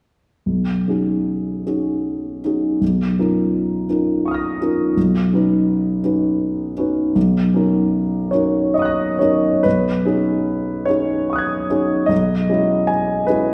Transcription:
0.46 0.86 B1 soft
0.88 1.64 C#4 soft
0.88 1.64 D#4 soft
0.88 1.64 F#4 soft
0.88 1.64 G#4 soft
1.67 2.40 C#4 soft
1.67 2.40 D#4 soft
1.67 2.40 F#4 soft
1.67 2.40 G#4 soft
2.44 2.78 C#4 soft
2.44 2.78 D#4 soft
2.44 2.78 F#4 soft
2.44 2.78 G#4 soft
2.81 3.16 B1 soft
3.19 3.86 C#4 soft
3.19 3.86 D#4 soft
3.19 3.86 F4 soft
3.19 3.86 A#4 soft
3.90 4.57 C#4 soft
3.90 4.57 D#4 soft
3.90 4.57 F4 soft
3.90 4.58 A#4 soft
4.25 4.93 C#6 soft
4.25 4.94 D#6 soft
4.31 4.96 F6 soft
4.31 4.97 A#6 soft
4.61 4.93 C#4 soft
4.61 4.93 D#4 soft
4.61 4.93 F4 soft
4.61 4.94 A#4 soft
4.97 5.31 B1 soft
5.33 6.00 C#4 soft
5.33 6.00 D#4 soft
5.33 6.00 F#4 soft
5.33 6.01 B4 soft
6.04 6.73 C#4 soft
6.04 6.73 D#4 soft
6.04 6.73 F#4 soft
6.04 6.73 B4 soft
6.78 7.12 C#4 soft
6.78 7.13 D#4 soft
6.78 7.13 F#4 soft
6.78 7.13 B4 soft
7.15 7.53 B1 soft
7.54 8.29 C#4 soft
7.54 8.29 D#4 soft
7.54 8.30 F#4 soft
7.54 8.30 A#4 soft
8.31 9.17 C#4 soft
8.31 9.17 D#4 soft
8.31 9.17 F#4 soft
8.31 9.18 A#4 soft
8.31 8.74 C#5 medium
8.74 9.20 D#5 medium
8.74 9.61 C#6 soft
8.79 9.63 D#6 soft
8.79 9.64 F#6 soft
8.85 9.66 A#6 soft
9.19 9.61 C#4 soft
9.19 9.61 D#4 soft
9.19 9.61 F#4 soft
9.19 9.61 A#4 soft
9.19 9.64 C#5 medium
9.63 10.05 B1 soft
9.63 10.88 B4 medium
10.05 10.85 C#4 soft
10.05 10.85 D#4 soft
10.05 10.85 F#4 soft
10.05 10.85 G#4 soft
10.85 11.66 C#4 soft
10.85 11.66 D#4 soft
10.85 11.67 F#4 soft
10.85 11.67 G#4 soft
10.85 12.09 C#5 medium
11.30 12.06 C#6 soft
11.30 12.08 D#6 soft
11.36 12.09 F#6 soft
11.36 12.11 G#6 soft
11.70 12.06 C#4 soft
11.70 12.06 D#4 soft
11.70 12.06 F#4 soft
11.70 12.07 G#4 soft
12.06 12.48 B1 soft
12.06 12.88 D#5 medium
12.49 13.24 G#3 soft
12.49 13.24 C#4 soft
12.49 13.25 E4 soft
12.49 13.25 F#4 soft
12.87 13.28 G#5 medium
13.27 13.53 G#3 soft
13.27 13.53 C#4 soft
13.27 13.53 E4 soft
13.27 13.53 F#4 soft
13.27 13.53 B4 medium

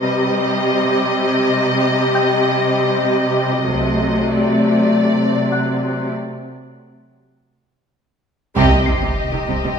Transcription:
0.00 3.62 C3 medium
0.00 3.62 G3 medium
0.00 3.62 G4 medium
0.00 1.48 B4 soft
0.00 4.28 D#5 soft
0.00 0.25 F#5 soft
0.00 1.49 B5 soft
2.15 3.94 G5 soft
2.15 3.94 G6 soft
3.66 4.24 C2 soft
3.66 6.08 C3 soft
3.66 6.07 F#3 soft
3.66 6.11 A3 soft
4.29 6.12 D5 soft
5.52 6.08 F#5 soft
5.52 6.08 F#6 soft
8.56 8.71 C2 medium
8.56 8.71 C3 medium
8.56 8.71 G3 medium
8.56 9.79 G4 soft
8.56 9.79 D#5 soft
8.56 sub drop soft
8.72 8.78 C3 soft
8.72 8.78 G3 soft
8.86 8.94 C2 soft
8.86 8.93 C3 soft
8.86 8.93 D#3 soft
8.86 9.79 C7 soft
9.02 9.08 C3 soft
9.02 9.08 G3 soft
9.31 9.39 C3 soft
9.31 9.38 D#3 soft
9.47 9.55 C2 soft
9.47 9.54 C3 soft
9.47 9.53 G3 soft
9.64 9.70 C3 soft
9.64 9.70 G3 soft

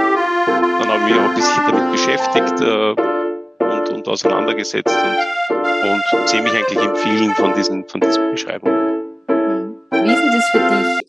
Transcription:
0.00 0.14 G4 medium
0.14 0.58 F4 loud
0.47 0.69 C4 medium
0.47 0.69 F4 medium
0.47 0.69 A4 medium
0.62 1.36 F4 loud
1.10 1.32 C4 medium
1.10 1.32 F4 medium
1.10 1.32 A4 medium
1.39 1.69 D4 medium
1.71 2.46 C4 medium
1.71 1.94 C4 medium
1.71 1.94 F4 medium
1.71 1.94 A4 medium
2.20 2.34 A5 medium
2.35 2.57 C4 medium
2.35 2.57 F4 medium
2.35 2.57 A4 medium
2.35 2.64 F5 medium
2.97 3.20 D4 medium
2.97 3.20 F4 medium
2.97 3.20 A4 medium
3.60 3.83 D4 medium
3.60 3.83 F4 medium
3.60 3.83 A4 medium
4.25 4.46 D4 medium
4.25 4.46 F4 medium
4.25 4.47 A4 medium
4.86 5.08 D4 medium
4.86 5.08 F4 medium
4.86 5.09 A4 medium
4.86 5.19 G5 medium
5.17 5.47 F5 medium
5.50 5.72 D4 medium
5.50 5.72 F4 medium
5.50 5.72 A4 medium
5.64 6.40 F5 medium
6.12 6.35 D4 medium
6.12 6.35 F4 medium
6.12 6.35 A4 medium
6.44 6.59 D5 medium
6.61 6.68 C5 medium
6.75 6.98 D4 medium
6.75 6.98 F4 medium
6.75 6.98 A4 medium
6.75 6.84 D5 medium
6.94 7.22 A4 medium
7.27 7.54 A4 medium
7.38 7.61 D4 medium
7.38 7.61 F4 medium
7.38 7.61 A4 medium
8.01 8.24 C#4 medium
8.01 8.24 E4 medium
8.01 8.24 A4 medium
8.65 8.87 C#4 medium
8.65 8.88 E4 medium
8.65 8.88 A4 medium
9.28 9.50 C#4 medium
9.28 9.51 E4 medium
9.28 9.51 A4 medium
9.92 10.14 C#4 medium
9.92 10.14 E4 medium
9.92 10.14 A4 medium
9.92 9.99 G5 medium
10.07 10.68 F5 loud
10.54 10.76 C4 medium
10.54 10.77 F4 medium
10.54 10.77 A4 medium
10.70 11.00 F5 medium

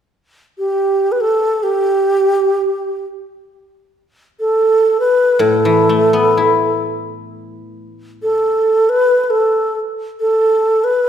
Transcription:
0.58 1.13 G4 medium
1.12 1.22 B4 medium
1.21 1.65 A4 medium
1.63 3.06 G4 medium
4.40 4.98 A4 medium
5.00 5.42 B4 medium
5.39 8.32 A2 soft
5.39 6.85 A4 medium
5.65 7.59 E3 soft
5.89 7.84 A3 soft
6.13 8.08 B3 soft
6.37 8.33 E4 soft
8.23 8.91 A4 medium
8.89 9.24 B4 medium
9.24 9.32 B4 soft
9.30 9.79 A4 medium
10.20 10.86 A4 medium
10.84 11.08 B4 medium

